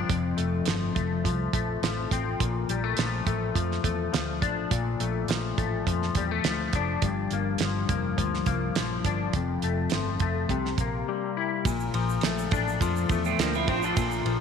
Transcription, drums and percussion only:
0.10 kick loud
0.10 closed hi-hat medium
0.38 closed hi-hat medium
0.66 snare loud
0.66 closed hi-hat medium
0.96 kick medium
0.96 closed hi-hat medium
1.25 kick medium
1.25 closed hi-hat medium
1.53 kick medium
1.53 closed hi-hat medium
1.83 snare loud
1.83 closed hi-hat medium
2.11 kick medium
2.11 closed hi-hat medium
2.40 kick loud
2.40 closed hi-hat medium
2.69 closed hi-hat medium
2.97 snare loud
2.97 closed hi-hat medium
3.27 kick medium
3.27 closed hi-hat medium
3.55 kick medium
3.55 closed hi-hat medium
3.72 snare soft
3.84 kick medium
3.84 closed hi-hat medium
4.14 snare loud
4.14 closed hi-hat medium
4.42 kick medium
4.42 closed hi-hat medium
4.71 kick loud
4.71 closed hi-hat medium
5.00 closed hi-hat medium
5.28 snare loud
5.28 closed hi-hat medium
5.58 kick medium
5.58 closed hi-hat medium
5.87 kick medium
5.87 closed hi-hat medium
6.02 snare soft
6.15 kick medium
6.15 closed hi-hat medium
6.44 snare loud
6.44 closed hi-hat medium
6.73 kick medium
6.73 closed hi-hat medium
7.02 kick loud
7.02 closed hi-hat medium
7.31 closed hi-hat medium
7.58 snare loud
7.58 closed hi-hat medium
7.89 kick loud
7.89 closed hi-hat medium
8.18 kick medium
8.18 closed hi-hat medium
8.34 snare soft
8.46 kick medium
8.46 closed hi-hat medium
8.75 snare loud
8.75 closed hi-hat medium
9.04 kick medium
9.04 closed hi-hat medium
9.33 kick loud
9.33 closed hi-hat medium
9.62 closed hi-hat medium
9.90 snare loud
9.90 closed hi-hat medium
10.20 kick medium
10.20 closed hi-hat medium
10.49 kick medium
10.49 closed hi-hat medium
10.66 snare soft
10.78 kick medium
10.78 closed hi-hat medium
11.65 kick loud
11.65 ride medium
11.65 shaker medium
11.80 shaker medium
11.94 ride medium
12.09 shaker medium
12.21 snare loud
12.21 ride medium
12.21 shaker medium
12.38 shaker medium
12.51 kick loud
12.51 ride medium
12.51 shaker soft
12.68 shaker medium
12.81 kick medium
12.81 ride medium
12.81 shaker medium
12.96 shaker medium
13.09 kick medium
13.09 ride medium
13.09 shaker soft
13.25 shaker soft
13.39 snare loud
13.39 ride medium
13.39 shaker medium
13.54 shaker soft
13.68 kick loud
13.68 ride medium
13.82 shaker soft
13.97 kick loud
13.97 ride medium
13.97 shaker medium
14.11 shaker medium
14.26 ride medium

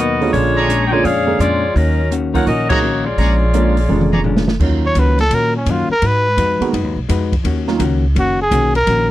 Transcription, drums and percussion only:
0.22 open hi-hat soft
0.34 kick soft
0.34 open hi-hat soft
0.70 closed hi-hat medium
1.05 kick soft
1.05 open hi-hat soft
1.40 cross-stick medium
1.40 closed hi-hat medium
1.76 kick soft
1.76 open hi-hat medium
2.12 closed hi-hat medium
2.35 kick medium
2.35 open hi-hat soft
2.47 kick soft
2.47 open hi-hat soft
2.70 kick loud
2.70 crash medium
3.18 kick soft
3.18 open hi-hat soft
3.54 closed hi-hat medium
3.77 open hi-hat soft
3.89 mid tom soft
4.01 mid tom medium
4.13 mid tom medium
4.24 floor tom medium
4.37 snare medium
4.48 snare medium
4.60 kick medium
4.60 crash medium
4.95 kick soft
4.95 hi-hat pedal medium
4.95 ride medium
5.18 snare soft
5.18 ride soft
5.31 kick soft
5.31 ride medium
5.66 kick soft
5.66 hi-hat pedal medium
5.66 ride medium
6.02 kick soft
6.02 ride medium
6.38 kick soft
6.38 hi-hat pedal medium
6.38 ride medium
6.62 ride soft
6.73 kick soft
6.73 ride medium
7.09 kick soft
7.09 hi-hat pedal medium
7.09 ride medium
7.32 kick medium
7.32 ride soft
7.45 kick soft
7.45 ride medium
7.67 snare soft
7.80 kick soft
7.80 hi-hat pedal medium
7.80 ride medium
8.16 kick soft
8.16 ride medium
8.51 kick soft
8.51 hi-hat pedal medium
8.51 ride medium
8.75 ride medium
8.87 kick soft
8.87 ride medium

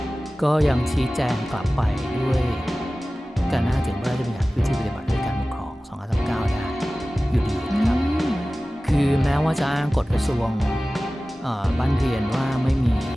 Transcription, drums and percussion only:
0.26 closed hi-hat medium
0.61 kick loud
0.61 closed hi-hat medium
0.94 kick medium
0.94 closed hi-hat medium
1.29 snare loud
1.29 closed hi-hat medium
1.48 closed hi-hat soft
1.64 kick loud
1.64 closed hi-hat medium
1.83 kick medium
1.98 closed hi-hat medium
2.32 kick medium
2.32 closed hi-hat medium
2.68 snare loud
2.68 closed hi-hat medium
3.02 closed hi-hat medium
3.36 kick loud
3.36 closed hi-hat medium
3.70 kick medium
3.70 closed hi-hat medium
4.04 snare loud
4.04 closed hi-hat medium
4.24 closed hi-hat soft
4.40 kick loud
4.40 snare soft
4.40 closed hi-hat medium
4.59 kick medium
4.73 closed hi-hat medium
5.08 kick medium
5.08 closed hi-hat medium
6.12 kick loud
6.12 closed hi-hat medium
6.45 kick medium
6.45 closed hi-hat medium
6.80 snare loud
6.80 closed hi-hat medium
7.00 closed hi-hat soft
7.16 kick loud
7.16 closed hi-hat medium
7.34 kick medium
7.49 closed hi-hat medium
7.84 kick medium
7.84 closed hi-hat medium
8.19 snare loud
8.19 closed hi-hat medium
8.53 closed hi-hat medium
8.88 kick loud
8.88 closed hi-hat medium
9.21 kick medium
9.21 closed hi-hat medium
9.56 snare loud
9.56 closed hi-hat medium
9.76 closed hi-hat soft
9.92 kick loud
9.92 closed hi-hat medium
10.10 kick medium
10.25 closed hi-hat medium
10.60 kick medium
10.60 closed hi-hat medium
10.95 snare loud
10.95 closed hi-hat medium
11.29 closed hi-hat medium
11.64 kick loud
11.64 closed hi-hat medium
11.97 kick medium
11.97 closed hi-hat medium
12.32 snare loud
12.32 closed hi-hat medium
12.52 closed hi-hat soft
12.68 kick loud
12.68 closed hi-hat medium
12.86 kick medium
13.01 closed hi-hat medium

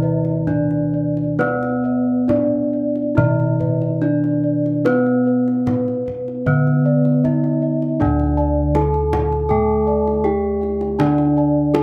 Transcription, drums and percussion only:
0.25 kendang slap soft
0.47 kendang low soft
0.71 kendang slap soft
1.17 kendang slap soft
1.41 kendang high medium
1.63 kendang slap soft
2.29 kendang high soft
2.29 kendang low soft
2.95 kendang slap soft
3.18 kendang high soft
3.18 kendang low medium
3.40 kendang slap soft
3.61 kendang low medium
3.82 kendang slap soft
4.24 kendang slap soft
4.66 kendang slap soft
4.86 kendang high soft
5.06 kendang slap soft
5.48 kendang slap soft
5.67 kendang high soft
5.67 kendang low medium
5.88 kendang slap soft
6.08 kendang low medium
6.28 kendang slap soft
6.46 kendang low medium
6.67 kendang slap soft
7.05 kendang slap soft
7.25 kendang low soft
7.44 kendang slap soft
7.82 kendang slap soft
8.02 kendang low medium
8.19 kendang slap soft
8.75 kendang high medium
8.94 kendang slap soft
9.13 kendang high medium
9.13 kendang low medium
9.32 kendang slap soft
9.51 kendang low medium
10.07 kendang slap soft
10.63 kendang slap soft
10.81 kendang slap soft
11.00 kendang low loud
11.18 kendang slap soft
11.75 kendang high medium

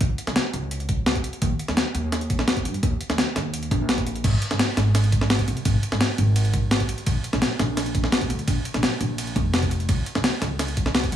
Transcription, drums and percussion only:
0.01 kick loud
0.01 closed hi-hat medium
0.18 closed hi-hat medium
0.27 snare soft
0.27 closed hi-hat soft
0.36 snare loud
0.36 closed hi-hat medium
0.54 closed hi-hat medium
0.71 closed hi-hat medium
0.80 closed hi-hat soft
0.89 kick loud
0.89 closed hi-hat medium
1.06 snare loud
1.06 closed hi-hat medium
1.15 kick medium
1.15 closed hi-hat soft
1.24 closed hi-hat medium
1.33 closed hi-hat soft
1.42 kick loud
1.42 closed hi-hat loud
1.59 closed hi-hat medium
1.68 snare soft
1.68 closed hi-hat soft
1.77 snare loud
1.77 closed hi-hat loud
1.95 closed hi-hat medium
2.12 snare soft
2.12 closed hi-hat loud
2.21 closed hi-hat soft
2.30 kick loud
2.30 closed hi-hat medium
2.39 snare medium
2.48 snare loud
2.48 closed hi-hat medium
2.57 kick medium
2.57 closed hi-hat soft
2.65 closed hi-hat medium
2.74 closed hi-hat soft
2.83 kick loud
2.83 closed hi-hat loud
3.01 closed hi-hat medium
3.10 snare soft
3.10 closed hi-hat soft
3.18 snare loud
3.18 closed hi-hat loud
3.36 snare medium
3.36 closed hi-hat medium
3.54 closed hi-hat loud
3.63 closed hi-hat soft
3.71 kick loud
3.71 closed hi-hat medium
3.89 snare loud
3.89 closed hi-hat medium
3.98 kick medium
3.98 closed hi-hat soft
4.07 closed hi-hat medium
4.16 closed hi-hat soft
4.24 kick loud
4.24 closed hi-hat medium
4.24 crash medium
4.24 ride medium
4.42 closed hi-hat medium
4.42 ride medium
4.51 snare soft
4.51 closed hi-hat soft
4.59 snare loud
4.59 closed hi-hat medium
4.59 ride medium
4.77 snare medium
4.77 closed hi-hat medium
4.77 ride medium
4.95 snare medium
4.95 closed hi-hat loud
4.95 ride medium
5.04 closed hi-hat soft
5.12 kick loud
5.12 closed hi-hat medium
5.12 ride medium
5.21 snare medium
5.30 snare loud
5.30 closed hi-hat medium
5.30 ride medium
5.39 kick medium
5.39 closed hi-hat soft
5.48 closed hi-hat medium
5.48 ride medium
5.57 closed hi-hat soft
5.65 kick loud
5.65 closed hi-hat loud
5.65 ride medium
5.83 closed hi-hat medium
5.83 ride soft
5.92 snare medium
5.92 closed hi-hat soft
6.01 snare loud
6.01 closed hi-hat loud
6.01 ride medium
6.18 closed hi-hat medium
6.18 ride medium
6.36 closed hi-hat medium
6.36 ride medium
6.45 closed hi-hat soft
6.54 kick loud
6.54 closed hi-hat medium
6.54 ride medium
6.71 snare loud
6.71 closed hi-hat medium
6.71 ride medium
6.80 kick medium
6.80 closed hi-hat soft
6.89 closed hi-hat medium
6.89 ride medium
6.98 closed hi-hat soft
7.06 kick loud
7.06 closed hi-hat medium
7.06 ride medium
7.24 closed hi-hat medium
7.24 ride soft
7.33 snare soft
7.33 closed hi-hat soft
7.42 snare loud
7.42 closed hi-hat medium
7.42 ride medium
7.59 snare medium
7.59 closed hi-hat medium
7.59 ride medium
7.77 snare medium
7.77 closed hi-hat medium
7.77 ride medium
7.86 closed hi-hat soft
7.95 kick loud
7.95 closed hi-hat medium
7.95 ride soft
8.04 snare medium
8.12 snare loud
8.12 closed hi-hat medium
8.12 ride medium
8.21 kick medium
8.21 closed hi-hat soft
8.30 closed hi-hat medium
8.30 ride medium
8.39 closed hi-hat soft
8.48 kick loud
8.48 closed hi-hat medium
8.48 ride medium
8.65 closed hi-hat medium
8.65 ride soft
8.74 snare soft
8.74 closed hi-hat soft
8.83 snare loud
8.83 closed hi-hat medium
8.83 ride medium
9.01 closed hi-hat medium
9.01 ride soft
9.18 closed hi-hat medium
9.18 ride medium
9.27 closed hi-hat soft
9.36 kick loud
9.36 closed hi-hat medium
9.36 ride medium
9.54 snare loud
9.54 closed hi-hat medium
9.54 ride medium
9.62 kick medium
9.62 closed hi-hat soft
9.71 closed hi-hat medium
9.71 ride medium
9.80 closed hi-hat soft
9.89 kick loud
9.89 closed hi-hat medium
9.89 ride medium
10.06 closed hi-hat medium
10.06 ride soft
10.15 snare soft
10.15 closed hi-hat soft
10.24 snare loud
10.24 closed hi-hat medium
10.24 ride medium
10.42 snare medium
10.42 closed hi-hat medium
10.42 ride medium
10.59 snare soft
10.59 closed hi-hat medium
10.59 ride medium
10.68 closed hi-hat soft
10.77 kick loud
10.77 closed hi-hat medium
10.77 ride medium
10.86 snare medium
10.95 snare loud
10.95 closed hi-hat medium
10.95 ride medium
11.04 kick medium
11.04 closed hi-hat soft
11.12 closed hi-hat medium
11.12 ride medium

